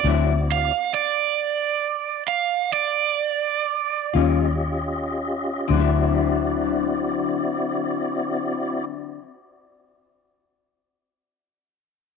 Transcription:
<<
  \new Staff \with { instrumentName = "Overdriven electric guitar" } { \time 12/8 \key d \mixolydian \tempo 4. = 37 r8 f''8 d''4. f''8 d''4. r4. | r1. | }
  \new Staff \with { instrumentName = "Tonewheel organ" } { \time 12/8 \key d \mixolydian <c' e' fis' d''>4 r2. r8 <des' f' g' ees''>4. | <c' e' fis' d''>1. | }
  \new Staff \with { instrumentName = "Clean electric guitar" } { \time 12/8 \key d \mixolydian <d fis c' e'>8 r1 <g des' f'>8 r4 | <d fis c' e'>1. | }
  \new Staff \with { instrumentName = "Fingered electric bass" } { \clef bass \time 12/8 \key d \mixolydian d,4 r2. r8 ees,4. | d,1. | }
>>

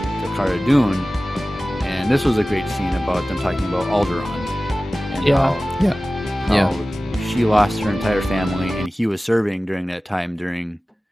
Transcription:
<<
  \new Staff \with { instrumentName = "Lead electric guitar" } { \time 4/4 \key a \minor \tempo 4 = 135 a'8 b'8 c''8 d''4. d''8 b'8 | g'2. c''8 e''8~ | e''8 d''8 c''8 b'4 a'8 g'8 b'8 | c''8 a'8 g'2 r4 |
r4. d''4~ d''16 e''8. d''8 | }
  \new Staff \with { instrumentName = "Distorted electric guitar" } { \time 4/4 \key a \minor <a, e c' e' a'>2 <g, d g b d' g'>2 | <f c' f' g'>2 <c g c' e' g'>2 | <a, e c' e' a'>2 <g, d g b d' g'>2 | <f c' f' g'>2 <c g c' e' g'>2 |
<a, e c' e' a'>2 <g, d g b d' g'>2 | }
  \new Staff \with { instrumentName = "Distorted electric guitar" } { \time 4/4 \key a \minor r1 | r1 | r1 | r1 |
a,8 c'8 a8 c'8 g8 b8 d'8 g'8 | }
  \new Staff \with { instrumentName = "Fingered electric bass" } { \clef bass \time 4/4 \key a \minor a,,8 a,,8 a,,8 a,,8 g,,8 g,,8 g,,8 e,,8 | f,,8 f,,8 f,,8 f,,8 c,8 c,8 c,8 c,8 | a,,8 a,,8 a,,8 f,,8 g,,8 g,,8 g,,8 g,,8 | f,,8 f,,8 f,,8 f,,8 c,8 c,8 c,8 gis,,8 |
a,,8 a,,8 a,,8 f,,8 g,,8 g,,8 g,,8 e,,8 | }
  \new DrumStaff \with { instrumentName = "Drums" } \drummode { \time 4/4 <cymc bd>8 hh8 <hh bd sn>8 hh8 hh8 <hh bd>8 <hh sn>8 hh8 | <hh bd>8 hh8 <hh bd sn>8 hh8 hh8 <hh bd>8 <hh sn>8 hh8 | <hh bd>8 hh8 <hh bd sn>8 hh8 hh8 <hh bd>8 <hh sn>8 hh8 | <hh bd>16 sn16 hh8 <hh bd sn>8 hh8 hh8 <hh bd>8 <hh sn>8 hh8 |
<hh bd>8 hh8 <hh bd sn>8 hh8 hh8 <hh bd>8 <hh sn>8 hh8 | }
>>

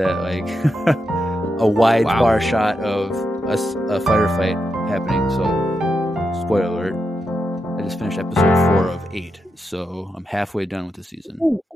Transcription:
<<
  \new Staff \with { instrumentName = "Grand piano" } { \time 6/8 \key f \major \tempo 4. = 58 <d'' d'''>4 <c'' c'''>8 <bes' bes''>4 <a' a''>8 | <g' g''>2~ <g' g''>8 r8 | <d'' d'''>4 <c'' c'''>8 <bes' bes''>8 <a' a''>8 <g' g''>8 | <f' f''>4. r4. |
<f, c a c' f' a'>8 r2 r8 | }
  \new Staff \with { instrumentName = "Grand piano" } { \time 6/8 \key f \major f,8 <a c' f'>8 <a c' f'>8 f,8 <g bes d'>8 <g bes d'>8 | e,8 <g bes c'>8 <g bes c'>8 <g bes c'>8 <g bes c'>8 <g bes c'>8 | f,8 <f a c'>8 <f a c'>8 c,8 <e g c'>8 <e g c'>8 | f,8 <f a c'>8 <f a c'>8 <f a c'>8 <f a c'>8 <f a c'>8 |
r2. | }
>>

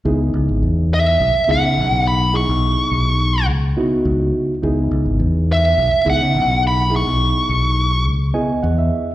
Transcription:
<<
  \new Staff \with { instrumentName = "Lead electric guitar" } { \time 4/4 \key cis \minor \tempo 4 = 105 r4. e''4 fis''4 b''8 | cis'''2 r2 | r4. e''4 fis''4 b''8 | cis'''2 r2 | }
  \new Staff \with { instrumentName = "Reed electric piano" } { \time 4/4 \key cis \minor << { r1 | r1 | r1 | r2 r8 gis''8 fis''16 e''8. | } \\ { <b dis' e' gis'>4.~ <b dis' e' gis'>16 r8. <b dis' e' gis'>4. | <b dis' e' gis'>4.~ <b dis' e' gis'>16 r8. <b dis' e' fis'>4. | <b dis' e' gis'>4.~ <b dis' e' gis'>16 r8. <b dis' e' gis'>4. | <b dis' e' gis'>4.~ <b dis' e' gis'>16 r8. <b e' gis' dis''>4. | } >> }
  \new Staff \with { instrumentName = "Fingered electric bass" } { \clef bass \time 4/4 \key cis \minor cis,8 cis,16 gis,,16 e,4 b,,16 r16 cis,16 cis16 b,,4~ | b,,16 b,,8 r16 b,,4 cis,8 r8 cis,8 r8 | cis,8 cis,16 gis,,16 e,4 b,,16 r16 cis,16 cis16 b,,4~ | b,,16 b,,8 r16 b,,4 cis,8 r8 e,8 r8 | }
>>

